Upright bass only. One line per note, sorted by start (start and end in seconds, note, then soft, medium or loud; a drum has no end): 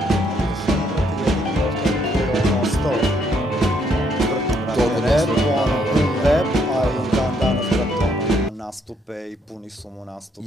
0.10 0.24 F#2 medium
0.39 0.53 A1 loud
0.58 muted upright bass stroke medium
0.68 0.82 D2 loud
0.87 muted upright bass stroke medium
0.97 1.11 F#2 loud
1.16 muted upright bass stroke medium
1.27 1.41 C#2 medium
1.45 muted upright bass stroke medium
1.56 1.70 D2 loud
1.85 1.99 G1 medium
2.04 muted upright bass stroke medium
2.15 2.29 A1 loud
2.33 muted upright bass stroke medium
2.44 2.58 F#2 loud
2.63 muted upright bass stroke medium
2.73 2.87 D2 loud
2.92 muted upright bass stroke medium
3.03 3.16 G2 medium
3.21 muted upright bass stroke medium
3.32 3.46 B2 medium
3.50 muted upright bass stroke medium
3.61 3.75 F#2 medium
3.80 muted upright bass stroke medium
3.91 4.04 D2 loud
4.09 muted upright bass stroke medium
4.20 4.34 A2 medium
4.39 muted upright bass stroke medium
4.49 4.63 A2 loud
4.68 muted upright bass stroke medium
4.78 4.92 B2 medium
4.97 muted upright bass stroke medium
5.08 5.21 D2 loud
5.27 muted upright bass stroke medium
5.37 5.51 G2 medium
5.56 muted upright bass stroke medium
5.66 5.80 B2 loud
5.85 muted upright bass stroke medium
5.96 6.09 F#2 medium
6.14 muted upright bass stroke medium
6.25 6.39 D2 loud
6.44 muted upright bass stroke medium
6.54 6.68 A2 medium
6.72 muted upright bass stroke medium
6.83 6.97 A2 medium
7.02 muted upright bass stroke medium
7.13 7.26 F#1 medium
7.31 muted upright bass stroke medium
7.42 7.56 G1 loud
7.60 muted upright bass stroke medium
7.71 7.85 C2 medium
8.01 8.14 E2 loud
8.30 8.44 B1 medium